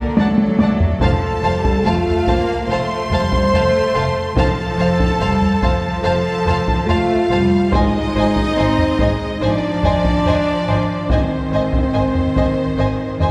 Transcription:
Already playing: cello section D3, french horn section A#3, violin section A#4
0.17 double bass section D2, cello section F#3, french horn section A3, violin section A4 F#5 A5, viola section D5, taiko high
0.38 taiko high
0.59 double bass section D2, viola section D5, violin section F#5 A5, taiko high
0.80 taiko low
1.01 double bass section F1, cello section F3, french horn section A4, viola section C5, violin section F5 A5, taiko
1.43 double bass section F1, cello section G3, viola section C5, violin section F5 A5
1.64 taiko
1.84 double bass section F1, cello section A3, french horn section F4, viola section C5, violin section F5 A5
2.07 taiko low
2.27 double bass section F1, cello section A#3, viola section C5, violin section F5 A5, taiko
2.67 double bass section F1, cello section A3, french horn section C5, viola section C5, violin section F5 A5 C6
3.11 double bass section F1, cello section G3, viola section C5, violin section F5 A5, taiko low
3.32 taiko
3.52 double bass section F1, cello section A3, viola section C5, violin section F5 A5, taiko low
3.94 double bass section F1, viola section C5, violin section F5 A5
4.36 double bass section F1, cello section F3, french horn section A4, viola section C5, violin section F5 A5, taiko
4.78 double bass section F1, viola section C5, violin section F5 A5
5.00 taiko
5.20 double bass section F1, cello section G3, viola section C5, violin section F5 A5
5.42 taiko low
5.62 double bass section F1, cello section F3, viola section C5, violin section F5 A5, taiko
6.04 double bass section F1, french horn section A4, viola section C5, violin section F5 A5
6.47 double bass section F1, viola section C5, violin section F5 A5, taiko low
6.68 taiko
6.87 double bass section F1, cello section A3, french horn section F4, viola section C5, violin section F5 A5, taiko low
7.31 double bass section F1, cello section G3, viola section C5, violin section F5 A5
7.71 double bass section G#1, cello section G#3, french horn section D#4, viola section C5, violin section D#5 G#5, taiko
8.15 double bass section G#1, viola section C5, violin section D#5 G#5
8.36 taiko
8.57 double bass section G#1, cello section C4, viola section C5, violin section D#5 G#5
8.78 taiko low
8.99 double bass section G#1, cello section G#3, viola section C5, violin section D#5 G#5, taiko
9.40 double bass section G#1, cello section F3, french horn section D4, viola section C5, violin section D5 D#5 G#5
9.83 double bass section G#1, viola section C5, violin section D#5 G#5, taiko low
10.04 taiko
10.25 double bass section G#1, viola section C5, violin section D#5 G#5, taiko low
10.67 double bass section G#1, viola section C5, violin section D#5 G#5
11.09 double bass section G#1, cello section D#3, french horn section C4, violin section C5 D#5 G#5, viola section C5, taiko
11.52 double bass section G#1, viola section C5, violin section D#5 G#5
11.73 taiko
11.94 double bass section G#1, viola section C5, violin section D#5 G#5
12.15 taiko low
12.36 double bass section G#1, viola section C5, violin section D#5 G#5, taiko
12.77 double bass section G#1, viola section C5, violin section D#5 G#5
13.19 double bass section G#1, viola section C5, violin section D#5 G#5, taiko low

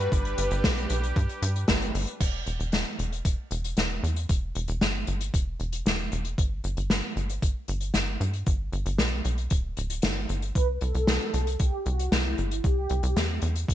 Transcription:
Already playing: analog synth pad G3 D4 B4, analog polysynth B4
0.12 analog synth bass G1, analog synth pad G4, kick, closed hi-hat
0.25 closed hi-hat
0.38 analog synth bass G1, closed hi-hat
0.51 analog synth bass G1, closed hi-hat
0.64 analog synth bass B1, kick, snare, closed hi-hat
0.77 closed hi-hat
0.90 analog synth bass B1, closed hi-hat
1.03 closed hi-hat
1.16 analog synth bass G2, kick, closed hi-hat
1.29 closed hi-hat
1.42 analog synth bass G2, closed hi-hat
1.56 closed hi-hat
1.68 analog synth bass G1, kick, snare, closed hi-hat
1.82 closed hi-hat
1.94 analog synth bass G1, open hi-hat
2.07 closed hi-hat
2.20 analog synth bass E1, kick, closed hi-hat, crash
2.46 analog synth bass E1, closed hi-hat
2.60 analog synth bass E1, closed hi-hat
2.72 analog synth bass E1, snare, closed hi-hat
2.99 analog synth bass E1, closed hi-hat
3.12 closed hi-hat
3.25 analog synth bass E1, kick, closed hi-hat
3.51 analog synth bass E1, closed hi-hat
3.64 closed hi-hat
3.77 analog synth bass E1, snare, closed hi-hat
4.03 analog synth bass E2, closed hi-hat
4.16 closed hi-hat
4.29 analog synth bass E1, kick, closed hi-hat
4.55 analog synth bass E1, closed hi-hat
4.68 analog synth bass E1, closed hi-hat
4.81 analog synth bass G1, snare, closed hi-hat
5.07 analog synth bass G1, closed hi-hat
5.21 closed hi-hat
5.34 analog synth bass E1, kick, closed hi-hat
5.60 analog synth bass E1, closed hi-hat
5.72 closed hi-hat
5.86 analog synth bass E1, snare, closed hi-hat
6.12 analog synth bass E1, closed hi-hat
6.25 closed hi-hat
6.38 analog synth bass G1, kick, closed hi-hat
6.64 analog synth bass G1, closed hi-hat
6.77 analog synth bass G1, closed hi-hat
6.90 analog synth bass G1, snare, closed hi-hat
7.16 analog synth bass G1, closed hi-hat
7.29 closed hi-hat
7.42 analog synth bass G1, kick, closed hi-hat
7.68 analog synth bass G1, closed hi-hat
7.81 closed hi-hat
7.94 analog synth bass G1, snare, closed hi-hat
8.20 analog synth bass G2, closed hi-hat
8.33 closed hi-hat
8.46 analog synth bass G1, kick, closed hi-hat
8.72 analog synth bass G1, closed hi-hat
8.86 analog synth bass G1, closed hi-hat
8.98 analog synth bass B1, snare, closed hi-hat
9.25 analog synth bass B1, closed hi-hat
9.38 closed hi-hat
9.50 analog synth bass D1, kick, closed hi-hat
9.77 analog synth bass D1, closed hi-hat
9.90 closed hi-hat
10.02 analog synth bass G1, snare, closed hi-hat
10.29 analog synth bass G1, closed hi-hat
10.42 closed hi-hat
10.55 analog synth bass C2, analog polysynth B4, kick, closed hi-hat
10.81 analog synth bass C2, analog polysynth A4, closed hi-hat
10.95 analog synth bass C2, closed hi-hat
11.07 analog synth bass C2, snare, closed hi-hat
11.34 analog synth bass C2, closed hi-hat
11.47 closed hi-hat
11.59 analog synth bass C2, analog polysynth G4, kick, closed hi-hat
11.86 analog synth bass C2, analog polysynth F#4, closed hi-hat
11.99 closed hi-hat
12.12 analog synth bass C2, analog polysynth E4, snare, closed hi-hat
12.38 analog synth bass G1, closed hi-hat
12.51 closed hi-hat
12.64 analog synth bass C2, analog polysynth G4, kick, closed hi-hat
12.89 analog synth bass C2, closed hi-hat
13.03 analog synth bass C2, closed hi-hat
13.16 analog synth bass E2, snare, closed hi-hat
13.42 analog synth bass E2, closed hi-hat
13.55 closed hi-hat
13.68 analog synth bass C2, kick, closed hi-hat

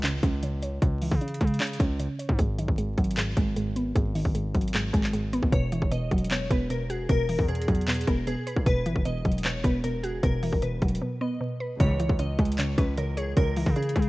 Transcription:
Already playing: 808-style bass C#2, synth pluck E3 G#3, impact
0.04 synth pluck C#3, clap, closed hi-hat
0.23 808-style bass C#2, synth pluck C#4, kick, closed hi-hat
0.43 synth pluck C#3, closed hi-hat
0.62 synth pluck C#5, closed hi-hat
0.82 808-style bass C#2, synth pluck C#3, kick, closed hi-hat
1.02 synth pluck E3, open hi-hat
1.11 808-style bass C#3, kick
1.21 synth pluck C#3, closed hi-hat
1.28 closed hi-hat
1.34 closed hi-hat
1.41 808-style bass C#3, synth pluck G#3, kick, closed hi-hat
1.47 closed hi-hat
1.54 closed hi-hat
1.60 synth pluck C#3, clap, closed hi-hat
1.67 closed hi-hat
1.73 closed hi-hat
1.79 808-style bass C#2, synth pluck C#4, kick, closed hi-hat
2.00 synth pluck C#3, closed hi-hat
2.19 synth pluck C#5, closed hi-hat
2.29 808-style bass G#2, kick
2.39 808-style bass G#1, synth pluck G#2, kick, closed hi-hat
2.58 808-style bass B1, synth pluck D#3, closed hi-hat
2.68 808-style bass G#1, kick
2.78 synth pluck G#2, closed hi-hat
2.97 808-style bass G#1, synth pluck F#3, kick, closed hi-hat
3.04 closed hi-hat
3.11 closed hi-hat
3.17 synth pluck G#2, clap, closed hi-hat
3.37 808-style bass G#1, synth pluck G#3, kick, closed hi-hat
3.56 synth pluck G#2, closed hi-hat
3.76 synth pluck B3, closed hi-hat
3.95 808-style bass G#1, synth pluck G#2, kick, closed hi-hat
4.15 synth pluck D#3, open hi-hat
4.25 808-style bass G#1, kick
4.34 synth pluck G#2, closed hi-hat
4.55 808-style bass G#1, synth pluck F#3, kick, closed hi-hat
4.61 closed hi-hat
4.68 closed hi-hat
4.74 synth pluck G#2, clap, closed hi-hat
4.93 808-style bass G#1, synth pluck G#3, kick, closed hi-hat
5.04 clap
5.13 synth pluck G#2, closed hi-hat
5.33 synth pluck B3, closed hi-hat
5.43 808-style bass G#1, kick
5.52 808-style bass E1, synth pluck B2, synth keys C#5, kick, closed hi-hat
5.72 synth pluck E3, closed hi-hat
5.82 808-style bass E1, kick
5.92 synth pluck B2, synth keys D#5, closed hi-hat
6.11 808-style bass E1, synth pluck F#3, kick, closed hi-hat
6.18 closed hi-hat
6.24 closed hi-hat
6.31 synth pluck B2, synth keys C#5, clap, closed hi-hat
6.50 808-style bass E1, synth pluck B3, synth keys B4, kick, closed hi-hat
6.70 synth pluck B2, synth keys A#4, closed hi-hat
6.90 synth pluck F#4, synth keys G#4, closed hi-hat
7.09 808-style bass E1, synth pluck B2, synth keys A#4, kick, closed hi-hat
7.29 synth pluck E3, open hi-hat
7.39 808-style bass E2, kick
7.48 synth pluck B2, synth keys G#4, closed hi-hat
7.55 closed hi-hat
7.62 closed hi-hat
7.68 808-style bass E2, synth pluck F#3, kick, closed hi-hat
7.75 closed hi-hat
7.81 closed hi-hat
7.88 synth pluck B2, synth keys G#4, clap, closed hi-hat
7.94 closed hi-hat
8.01 closed hi-hat
8.07 808-style bass E1, synth pluck B3, synth keys A#4, kick, closed hi-hat
8.27 synth pluck B2, synth keys G#4, closed hi-hat
8.47 synth keys G#4, synth pluck B4, closed hi-hat
8.56 808-style bass B1, kick
8.66 808-style bass E1, synth pluck B2, synth keys B4, kick, closed hi-hat
8.86 808-style bass G#1, synth pluck E3, closed hi-hat
8.96 808-style bass E1, kick
9.05 synth pluck B2, synth keys D#5, closed hi-hat
9.25 808-style bass E1, synth pluck F#3, kick, closed hi-hat
9.32 closed hi-hat
9.38 closed hi-hat
9.45 synth pluck B2, synth keys C#5, clap, closed hi-hat
9.64 808-style bass E1, synth pluck B3, synth keys B4, kick, closed hi-hat
9.84 synth pluck B2, synth keys A#4, closed hi-hat
10.03 synth pluck F#4, synth keys G#4, closed hi-hat
10.23 808-style bass E1, synth pluck B2, synth keys A#4, kick, closed hi-hat
10.43 synth pluck E3, open hi-hat
10.52 808-style bass E1, kick
10.62 synth pluck B2, synth keys B4, closed hi-hat
10.82 808-style bass E1, synth pluck F#3, kick, closed hi-hat
10.88 closed hi-hat
10.95 closed hi-hat
11.02 synth pluck B2
11.21 synth pluck B3, synth keys D#5
11.41 synth pluck B2
11.60 synth pluck B4
11.80 808-style bass C#2, string section C#2 G#2 E3, synth pluck C#3, ambient pad E3 G#3 C#4 G#4, synth keys C#5, kick, closed hi-hat
12.00 synth pluck E3, closed hi-hat
12.09 808-style bass C#2, kick
12.19 synth pluck C#3, synth keys D#5, closed hi-hat
12.39 808-style bass C#2, synth pluck G#3, kick, closed hi-hat
12.45 closed hi-hat
12.52 closed hi-hat
12.58 synth pluck C#3, synth keys C#5, clap, closed hi-hat
12.78 808-style bass C#2, synth pluck C#4, synth keys B4, kick, closed hi-hat
12.98 synth pluck C#3, synth keys A#4, closed hi-hat
13.17 synth keys G#4, synth pluck C#5, closed hi-hat
13.37 808-style bass C#2, synth pluck C#3, synth keys A#4, kick, closed hi-hat
13.56 synth pluck E3, open hi-hat
13.66 808-style bass C#3, kick
13.76 synth pluck C#3, synth keys G#4, closed hi-hat
13.82 closed hi-hat
13.89 closed hi-hat
13.96 808-style bass C#3, synth pluck G#3, kick, closed hi-hat
14.02 closed hi-hat

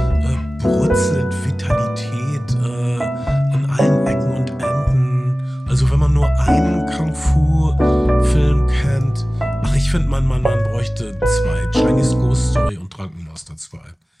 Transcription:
Already playing: grand piano G3 B3 C#4 F#4 B4 E5
0.10 upright bass D2
0.64 grand piano F#3 A3 B3 E4
0.84 grand piano A#4
0.90 upright bass F#2, grand piano B4
1.70 upright bass A2, grand piano D5
2.48 upright bass B2
3.00 grand piano E5
3.27 upright bass C#3, grand piano E5
3.79 grand piano G3 B3 C#4 E4 C#5
4.06 upright bass B2, grand piano E5
4.63 grand piano D5
4.86 upright bass C3
5.66 upright bass C2
6.22 grand piano E5
6.46 upright bass D2, grand piano A3 C#4 D4 E4 F#5
7.25 upright bass C#2
7.79 grand piano A3 B3 D4 F#4 D5
8.04 upright bass B1
8.09 grand piano D5
8.84 upright bass A1
9.41 grand piano E5
9.63 upright bass F#1
10.43 upright bass G#1, grand piano C#5
11.22 upright bass A1, grand piano B4
11.75 grand piano B3 C4 D#4 A4
12.01 upright bass B1
12.55 grand piano D5

